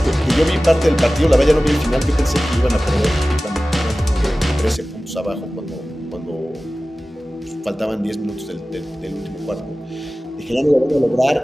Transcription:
Already playing: wobble bass D2, string section E3 D4 F#4
0.04 snare, closed hi-hat
0.12 fm bass D2, snare, closed hi-hat
0.22 kick, snare
0.30 wobble bass D2, snare, closed hi-hat, ride bell
0.40 snare
0.47 closed hi-hat, open hi-hat
0.56 snare
0.64 closed hi-hat, ride bell
0.73 closed hi-hat
0.81 snare, closed hi-hat
0.98 snare, closed hi-hat, ride bell
1.07 snare
1.15 kick, closed hi-hat, open hi-hat
1.24 kick
1.33 closed hi-hat, ride bell
1.41 snare, closed hi-hat
1.50 closed hi-hat
1.67 fm bass D2, snare, closed hi-hat, ride bell
1.76 snare
1.84 wobble bass E1, closed hi-hat, open hi-hat
1.93 snare
2.01 wobble bass D2, kick, closed hi-hat, ride bell
2.10 snare, closed hi-hat
2.19 snare, closed hi-hat
2.35 snare, closed hi-hat, ride bell
2.45 snare
2.53 kick, closed hi-hat, open hi-hat
2.70 snare, closed hi-hat, ride bell
2.79 snare, closed hi-hat
2.87 fm bass D2, snare, closed hi-hat
2.96 kick, snare, closed hi-hat
3.04 fm bass D2, snare, closed hi-hat, ride bell
3.13 snare
3.22 closed hi-hat, open hi-hat
3.30 snare
3.38 closed hi-hat, ride bell
3.47 closed hi-hat
3.56 wobble bass D2, snare, closed hi-hat
3.72 snare, closed hi-hat, ride bell
3.82 snare
3.90 kick, closed hi-hat, open hi-hat
3.99 kick, closed hi-hat
4.07 closed hi-hat, ride bell
4.16 snare, closed hi-hat
4.24 snare, closed hi-hat
4.41 fm bass D2, snare, closed hi-hat, ride bell
4.50 snare
4.59 closed hi-hat, open hi-hat
4.67 snare, closed hi-hat
4.76 string section E3 B3 G4, synth bell E4, closed hi-hat, downlifter
4.93 closed hi-hat
5.10 synth bell B4, closed hi-hat
5.27 synth bell E4, closed hi-hat
5.44 synth bell E4, closed hi-hat
5.53 closed hi-hat
5.62 synth bell G4, closed hi-hat
5.79 synth bell B4, closed hi-hat
5.96 synth bell E4, closed hi-hat
6.13 synth bell E5, closed hi-hat
6.30 synth bell G4, closed hi-hat
6.47 closed hi-hat
6.64 synth bell E4, closed hi-hat
6.82 synth bell E5, closed hi-hat
6.90 closed hi-hat
6.99 closed hi-hat
7.16 synth bell B4, closed hi-hat
7.33 synth bell E4, closed hi-hat
7.50 string section A3, synth bell E4, closed hi-hat
7.59 closed hi-hat
7.67 closed hi-hat
7.84 synth bell B4, closed hi-hat
8.02 synth bell E4, closed hi-hat
8.19 synth bell E4, closed hi-hat
8.27 closed hi-hat
8.36 synth bell G4, closed hi-hat
8.53 synth bell B4, closed hi-hat
8.70 synth bell E4, closed hi-hat
8.87 synth bell E5, closed hi-hat
8.96 closed hi-hat
9.04 synth bell G4, closed hi-hat
9.21 closed hi-hat
9.39 synth bell E4, closed hi-hat
9.56 synth bell E5, closed hi-hat
9.64 closed hi-hat
9.73 closed hi-hat
9.90 synth bell E4, closed hi-hat
10.07 synth bell E5, closed hi-hat
10.24 string section D4 F#4, synth bell E4, closed hi-hat
10.33 closed hi-hat
10.42 closed hi-hat
10.59 synth bell C5, closed hi-hat
10.76 synth bell E4, closed hi-hat
10.93 synth bell E4, closed hi-hat
11.02 closed hi-hat
11.10 synth bell F#4, closed hi-hat
11.27 synth bell B4, closed hi-hat

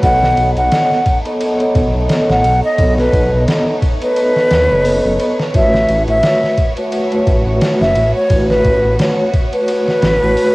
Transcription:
0.02 detuned saw bass B1, violin section A3 D#4 C#5, vibraphone B3 A4 C#5 D#5, flute F#5, kick, ride
0.23 snare
0.37 detuned saw bass B1, ride
0.56 detuned saw bass B1, flute F#5, ride
0.72 vibraphone B3 A4 C#5 D#5, snare, ride
0.91 snare
1.06 kick, ride
1.25 vibraphone B3 A4 C#5 D#5, ride
1.41 ride
1.59 vibraphone B3 A4 C#5 D#5, ride
1.75 detuned saw bass B1, kick, ride
1.95 detuned saw bass B1
2.09 snare, ride
2.29 detuned saw bass A1, flute F#5, snare
2.44 detuned saw bass B1, ride
2.64 flute D#5
2.78 detuned saw bass B1, vibraphone B3 A4 C#5 D#5, kick, ride
2.98 flute B4, snare
3.13 detuned saw bass B1, kick, ride
3.33 detuned saw bass B1
3.48 vibraphone B3 A4 C#5 D#5, snare, ride
3.82 kick, ride
4.02 vibraphone B3 A4 C#5 D#5, flute B4, ride
4.16 ride
4.36 snare
4.51 detuned saw bass D#2, snare, ride
4.70 detuned saw bass F#1, vibraphone B3 A4 C#5 D#5
4.85 open hi-hat
5.05 detuned saw bass F#1
5.20 vibraphone B3 A4 C#5 D#5, ride
5.39 snare
5.54 detuned saw bass A1, vibraphone A3 F#4 B4 C#5, violin section B3 F#4, flute E5, kick, ride
5.74 snare
5.89 detuned saw bass A1, ride
6.08 detuned saw bass A1, flute E5, ride
6.23 vibraphone A3 F#4 B4 C#5, snare, ride
6.43 snare
6.57 kick, ride
6.77 vibraphone A3 F#4 B4 C#5, ride
6.92 ride
7.12 vibraphone A3 F#4 B4 C#5, ride
7.27 detuned saw bass A1, kick, ride
7.46 detuned saw bass A1
7.61 snare, ride
7.81 detuned saw bass F#1, flute E5, snare
7.95 detuned saw bass A1, ride
8.15 flute C#5
8.30 detuned saw bass A1, vibraphone A3 F#4 B4 C#5, kick, ride
8.49 flute B4, snare
8.65 detuned saw bass A1, kick, ride
8.84 detuned saw bass A1
8.99 vibraphone A3 F#4 B4 C#5, snare, ride
9.33 kick, ride
9.53 vibraphone A3 F#4 B4 C#5, flute B4, ride
9.68 ride
9.88 snare
10.02 detuned saw bass A1, snare, ride
10.22 detuned saw bass A1, vibraphone A3 F#4 B4 C#5
10.37 open hi-hat

